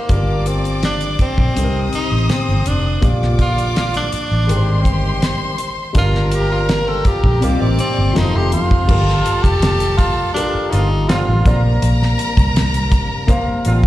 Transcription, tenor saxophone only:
0, 0, Header, 1, 2, 480
1, 0, Start_track
1, 0, Tempo, 732601
1, 64, Time_signature, 4, 2, 24, 8
1, 9082, End_track
2, 0, Start_track
2, 0, Title_t, "Tenor saxophone"
2, 0, Program_c, 0, 66
2, 0, Note_on_c, 0, 58, 82
2, 313, Note_on_c, 0, 60, 80
2, 323, Note_off_c, 0, 58, 0
2, 548, Note_off_c, 0, 60, 0
2, 554, Note_on_c, 0, 62, 87
2, 772, Note_off_c, 0, 62, 0
2, 797, Note_on_c, 0, 60, 93
2, 1244, Note_off_c, 0, 60, 0
2, 1279, Note_on_c, 0, 63, 90
2, 1511, Note_on_c, 0, 60, 90
2, 1521, Note_off_c, 0, 63, 0
2, 1751, Note_on_c, 0, 62, 89
2, 1761, Note_off_c, 0, 60, 0
2, 2050, Note_off_c, 0, 62, 0
2, 2237, Note_on_c, 0, 65, 98
2, 2454, Note_off_c, 0, 65, 0
2, 2473, Note_on_c, 0, 65, 97
2, 2580, Note_off_c, 0, 65, 0
2, 2599, Note_on_c, 0, 62, 100
2, 3285, Note_off_c, 0, 62, 0
2, 3920, Note_on_c, 0, 65, 111
2, 4159, Note_on_c, 0, 67, 100
2, 4168, Note_off_c, 0, 65, 0
2, 4268, Note_off_c, 0, 67, 0
2, 4272, Note_on_c, 0, 65, 86
2, 4393, Note_on_c, 0, 70, 93
2, 4402, Note_off_c, 0, 65, 0
2, 4510, Note_on_c, 0, 69, 95
2, 4520, Note_off_c, 0, 70, 0
2, 4634, Note_on_c, 0, 67, 92
2, 4644, Note_off_c, 0, 69, 0
2, 4875, Note_on_c, 0, 58, 82
2, 4885, Note_off_c, 0, 67, 0
2, 4988, Note_on_c, 0, 60, 81
2, 4998, Note_off_c, 0, 58, 0
2, 5106, Note_off_c, 0, 60, 0
2, 5109, Note_on_c, 0, 60, 90
2, 5356, Note_on_c, 0, 63, 89
2, 5366, Note_off_c, 0, 60, 0
2, 5480, Note_on_c, 0, 67, 90
2, 5490, Note_off_c, 0, 63, 0
2, 5590, Note_off_c, 0, 67, 0
2, 5594, Note_on_c, 0, 65, 86
2, 6178, Note_on_c, 0, 67, 106
2, 6188, Note_off_c, 0, 65, 0
2, 6531, Note_off_c, 0, 67, 0
2, 6535, Note_on_c, 0, 65, 93
2, 6762, Note_off_c, 0, 65, 0
2, 6775, Note_on_c, 0, 62, 94
2, 7016, Note_on_c, 0, 63, 90
2, 7026, Note_off_c, 0, 62, 0
2, 7259, Note_on_c, 0, 65, 84
2, 7269, Note_off_c, 0, 63, 0
2, 7621, Note_off_c, 0, 65, 0
2, 9082, End_track
0, 0, End_of_file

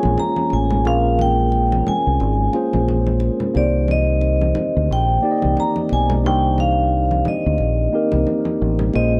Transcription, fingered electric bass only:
0, 0, Header, 1, 3, 480
1, 0, Start_track
1, 0, Tempo, 674157
1, 601, Time_signature, 4, 2, 24, 8
1, 6546, End_track
2, 0, Start_track
2, 0, Title_t, "Fingered electric bass"
2, 0, Program_c, 0, 33
2, 36, Note_on_c, 0, 34, 100
2, 112, Note_off_c, 0, 34, 0
2, 377, Note_on_c, 0, 33, 101
2, 614, Note_off_c, 0, 33, 0
2, 614, Note_on_c, 0, 34, 103
2, 1299, Note_off_c, 0, 34, 0
2, 1473, Note_on_c, 0, 36, 83
2, 1550, Note_off_c, 0, 36, 0
2, 1572, Note_on_c, 0, 32, 103
2, 1764, Note_off_c, 0, 32, 0
2, 1952, Note_on_c, 0, 34, 92
2, 2340, Note_off_c, 0, 34, 0
2, 2533, Note_on_c, 0, 36, 98
2, 3218, Note_off_c, 0, 36, 0
2, 3393, Note_on_c, 0, 38, 94
2, 3470, Note_off_c, 0, 38, 0
2, 3494, Note_on_c, 0, 34, 96
2, 3685, Note_off_c, 0, 34, 0
2, 3877, Note_on_c, 0, 36, 85
2, 3952, Note_off_c, 0, 36, 0
2, 4215, Note_on_c, 0, 35, 85
2, 4457, Note_off_c, 0, 35, 0
2, 4457, Note_on_c, 0, 36, 109
2, 5140, Note_off_c, 0, 36, 0
2, 5313, Note_on_c, 0, 38, 93
2, 5390, Note_off_c, 0, 38, 0
2, 5411, Note_on_c, 0, 34, 95
2, 5603, Note_off_c, 0, 34, 0
2, 5790, Note_on_c, 0, 36, 85
2, 5868, Note_off_c, 0, 36, 0
2, 6136, Note_on_c, 0, 33, 99
2, 6326, Note_off_c, 0, 33, 0
2, 6374, Note_on_c, 0, 34, 111
2, 6546, Note_off_c, 0, 34, 0
2, 6546, End_track
3, 0, Start_track
3, 0, Title_t, "Muted fingered electric bass strokes"
3, 1338, Note_on_c, 9, 29, 51
3, 1409, Note_off_c, 9, 29, 0
3, 3255, Note_on_c, 9, 29, 49
3, 3326, Note_off_c, 9, 29, 0
3, 5173, Note_on_c, 9, 29, 49
3, 5244, Note_off_c, 9, 29, 0
3, 6546, End_track
0, 0, End_of_file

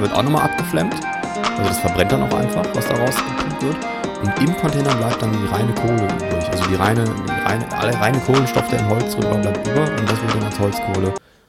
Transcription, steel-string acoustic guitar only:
0, 0, Header, 1, 2, 480
1, 0, Start_track
1, 0, Tempo, 431655
1, 649, Time_signature, 4, 2, 24, 8
1, 12430, End_track
2, 0, Start_track
2, 0, Title_t, "Steel-string acoustic guitar"
2, 0, Program_c, 0, 25
2, 59, Note_on_c, 0, 61, 76
2, 157, Note_off_c, 0, 61, 0
2, 171, Note_on_c, 0, 60, 77
2, 382, Note_off_c, 0, 60, 0
2, 409, Note_on_c, 0, 58, 81
2, 621, Note_off_c, 0, 58, 0
2, 650, Note_on_c, 0, 53, 99
2, 995, Note_off_c, 0, 53, 0
2, 1017, Note_on_c, 0, 51, 87
2, 1116, Note_off_c, 0, 51, 0
2, 1128, Note_on_c, 0, 53, 88
2, 1474, Note_off_c, 0, 53, 0
2, 1502, Note_on_c, 0, 56, 67
2, 1599, Note_off_c, 0, 56, 0
2, 1610, Note_on_c, 0, 58, 87
2, 1955, Note_off_c, 0, 58, 0
2, 1980, Note_on_c, 0, 60, 81
2, 2078, Note_off_c, 0, 60, 0
2, 2093, Note_on_c, 0, 58, 80
2, 2303, Note_off_c, 0, 58, 0
2, 2330, Note_on_c, 0, 56, 84
2, 2541, Note_off_c, 0, 56, 0
2, 2570, Note_on_c, 0, 56, 92
2, 2915, Note_off_c, 0, 56, 0
2, 2937, Note_on_c, 0, 55, 74
2, 3036, Note_off_c, 0, 55, 0
2, 3049, Note_on_c, 0, 56, 79
2, 3394, Note_off_c, 0, 56, 0
2, 3412, Note_on_c, 0, 58, 80
2, 3513, Note_off_c, 0, 58, 0
2, 3527, Note_on_c, 0, 60, 107
2, 3874, Note_off_c, 0, 60, 0
2, 3896, Note_on_c, 0, 61, 73
2, 3996, Note_off_c, 0, 61, 0
2, 4013, Note_on_c, 0, 60, 86
2, 4223, Note_off_c, 0, 60, 0
2, 4244, Note_on_c, 0, 58, 82
2, 4458, Note_off_c, 0, 58, 0
2, 4491, Note_on_c, 0, 55, 92
2, 4836, Note_off_c, 0, 55, 0
2, 4853, Note_on_c, 0, 53, 90
2, 4954, Note_off_c, 0, 53, 0
2, 4968, Note_on_c, 0, 55, 83
2, 5314, Note_off_c, 0, 55, 0
2, 5336, Note_on_c, 0, 56, 74
2, 5436, Note_off_c, 0, 56, 0
2, 5452, Note_on_c, 0, 58, 84
2, 5796, Note_off_c, 0, 58, 0
2, 5821, Note_on_c, 0, 60, 79
2, 5919, Note_off_c, 0, 60, 0
2, 5929, Note_on_c, 0, 58, 77
2, 6141, Note_off_c, 0, 58, 0
2, 6163, Note_on_c, 0, 56, 83
2, 6377, Note_off_c, 0, 56, 0
2, 6416, Note_on_c, 0, 55, 94
2, 6758, Note_off_c, 0, 55, 0
2, 6777, Note_on_c, 0, 53, 85
2, 6876, Note_off_c, 0, 53, 0
2, 6889, Note_on_c, 0, 55, 75
2, 7234, Note_off_c, 0, 55, 0
2, 7256, Note_on_c, 0, 58, 80
2, 7356, Note_off_c, 0, 58, 0
2, 7369, Note_on_c, 0, 60, 96
2, 7715, Note_off_c, 0, 60, 0
2, 7738, Note_on_c, 0, 61, 75
2, 7837, Note_off_c, 0, 61, 0
2, 7851, Note_on_c, 0, 60, 80
2, 8062, Note_off_c, 0, 60, 0
2, 8089, Note_on_c, 0, 58, 78
2, 8301, Note_off_c, 0, 58, 0
2, 8330, Note_on_c, 0, 53, 100
2, 8675, Note_off_c, 0, 53, 0
2, 8698, Note_on_c, 0, 51, 85
2, 8797, Note_off_c, 0, 51, 0
2, 8810, Note_on_c, 0, 53, 89
2, 9155, Note_off_c, 0, 53, 0
2, 9182, Note_on_c, 0, 56, 67
2, 9279, Note_off_c, 0, 56, 0
2, 9290, Note_on_c, 0, 58, 90
2, 9635, Note_off_c, 0, 58, 0
2, 9659, Note_on_c, 0, 60, 82
2, 9758, Note_off_c, 0, 60, 0
2, 9774, Note_on_c, 0, 58, 82
2, 9983, Note_off_c, 0, 58, 0
2, 10009, Note_on_c, 0, 56, 81
2, 10221, Note_off_c, 0, 56, 0
2, 10251, Note_on_c, 0, 56, 91
2, 10595, Note_off_c, 0, 56, 0
2, 10617, Note_on_c, 0, 55, 73
2, 10716, Note_off_c, 0, 55, 0
2, 10729, Note_on_c, 0, 56, 79
2, 11075, Note_off_c, 0, 56, 0
2, 11093, Note_on_c, 0, 58, 83
2, 11194, Note_off_c, 0, 58, 0
2, 11209, Note_on_c, 0, 60, 102
2, 11554, Note_off_c, 0, 60, 0
2, 11576, Note_on_c, 0, 61, 72
2, 11676, Note_off_c, 0, 61, 0
2, 11693, Note_on_c, 0, 60, 82
2, 11903, Note_off_c, 0, 60, 0
2, 11923, Note_on_c, 0, 58, 79
2, 12138, Note_off_c, 0, 58, 0
2, 12171, Note_on_c, 0, 55, 91
2, 12430, Note_off_c, 0, 55, 0
2, 12430, End_track
0, 0, End_of_file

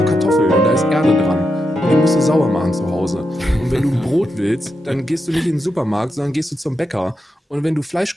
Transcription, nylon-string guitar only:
0, 0, Header, 1, 2, 480
1, 0, Start_track
1, 0, Key_signature, -5, "major"
1, 0, Tempo, 500000
1, 7832, End_track
2, 0, Start_track
2, 0, Title_t, "Nylon-string guitar"
2, 0, Program_c, 0, 24
2, 0, Note_on_c, 0, 44, 59
2, 0, Note_on_c, 0, 54, 51
2, 0, Note_on_c, 0, 61, 47
2, 0, Note_on_c, 0, 63, 53
2, 221, Note_off_c, 0, 54, 0
2, 222, Note_off_c, 0, 61, 0
2, 225, Note_off_c, 0, 63, 0
2, 474, Note_on_c, 0, 54, 53
2, 481, Note_on_c, 0, 61, 50
2, 484, Note_on_c, 0, 63, 58
2, 697, Note_off_c, 0, 44, 0
2, 721, Note_on_c, 0, 51, 59
2, 937, Note_off_c, 0, 54, 0
2, 939, Note_off_c, 0, 61, 0
2, 942, Note_off_c, 0, 63, 0
2, 987, Note_on_c, 0, 54, 57
2, 992, Note_on_c, 0, 61, 59
2, 994, Note_on_c, 0, 63, 58
2, 1682, Note_off_c, 0, 51, 0
2, 1686, Note_on_c, 0, 49, 48
2, 1696, Note_off_c, 0, 54, 0
2, 1697, Note_off_c, 0, 61, 0
2, 1698, Note_off_c, 0, 63, 0
2, 1747, Note_on_c, 0, 53, 53
2, 1793, Note_on_c, 0, 58, 58
2, 1829, Note_on_c, 0, 63, 55
2, 6139, Note_off_c, 0, 49, 0
2, 6201, Note_off_c, 0, 53, 0
2, 6247, Note_off_c, 0, 58, 0
2, 6282, Note_off_c, 0, 63, 0
2, 7832, End_track
0, 0, End_of_file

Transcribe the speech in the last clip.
du Kartoffeln und da ist Erde dran. Und die musst du sauer machen zu Hause. Und wenn du Brot willst, dann gehst du nicht in den Supermarkt, sondern gehst du zum Bäcker. Und wenn du Fleisch